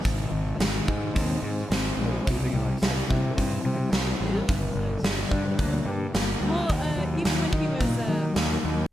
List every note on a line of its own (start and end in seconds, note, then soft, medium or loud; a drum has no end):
0.04 0.25 G#1 medium
0.04 1.43 G#2 medium
0.04 kick medium
0.04 open hi-hat soft
0.32 0.52 G#1 medium
0.32 1.71 D#3 medium
0.59 0.79 G#1 medium
0.59 1.42 G#3 medium
0.59 snare loud
0.59 open hi-hat soft
0.88 1.08 G#2 medium
0.88 2.27 D#4 medium
0.88 kick medium
1.15 1.36 D#2 medium
1.15 1.70 C4 medium
1.15 kick medium
1.15 open hi-hat soft
1.43 1.63 G#2 medium
1.43 1.98 G#3 medium
1.70 1.91 G#1 medium
1.70 2.27 C4 medium
1.70 snare medium
1.70 open hi-hat soft
1.97 2.18 A#1 medium
1.97 2.27 G#3 medium
2.26 2.47 C2 medium
2.26 3.66 C3 medium
2.26 kick medium
2.26 open hi-hat soft
2.53 2.74 C2 medium
2.53 2.80 G3 medium
2.82 3.02 C2 medium
2.82 3.64 G3 medium
2.82 snare loud
2.82 open hi-hat soft
3.10 3.30 C3 medium
3.10 4.49 E4 medium
3.10 kick medium
3.37 3.58 G2 medium
3.37 3.91 C4 medium
3.37 kick medium
3.37 open hi-hat soft
3.65 3.85 C3 medium
3.65 4.19 G3 medium
3.92 4.13 C2 medium
3.92 4.49 C4 medium
3.92 snare medium
3.92 open hi-hat soft
4.20 4.41 A1 medium
4.20 4.49 G3 medium
4.48 4.69 G1 medium
4.48 5.87 G2 medium
4.48 kick medium
4.48 open hi-hat soft
4.75 4.96 G1 medium
4.75 6.15 D3 medium
5.03 5.23 G1 medium
5.03 5.85 G3 medium
5.03 snare medium
5.03 open hi-hat soft
5.31 5.52 G2 medium
5.31 6.70 D4 medium
5.31 kick medium
5.58 5.79 D2 medium
5.58 6.12 A#3 medium
5.58 kick medium
5.58 open hi-hat soft
5.86 6.06 G2 medium
5.86 6.39 G3 medium
6.13 6.34 G1 medium
6.13 6.70 A#3 medium
6.13 snare medium
6.13 open hi-hat soft
6.40 6.61 D2 medium
6.40 6.69 G3 medium
6.68 6.90 D#2 medium
6.68 8.08 D#3 medium
6.68 kick medium
6.68 open hi-hat soft
6.96 7.17 D#2 medium
6.96 7.23 F#3 medium
7.24 7.45 D#2 medium
7.24 8.07 F#3 medium
7.24 snare medium
7.24 open hi-hat soft
7.52 7.72 D#3 medium
7.52 8.86 D#4 medium
7.52 kick medium
7.80 8.00 A#2 medium
7.80 8.34 A#3 medium
7.80 kick medium
7.80 open hi-hat soft
8.08 8.28 D#3 medium
8.08 8.61 F#3 medium
8.36 8.56 D#2 medium
8.36 8.86 A#3 medium
8.36 snare medium
8.36 open hi-hat soft
8.63 8.84 D#2 medium
8.63 8.86 F#3 medium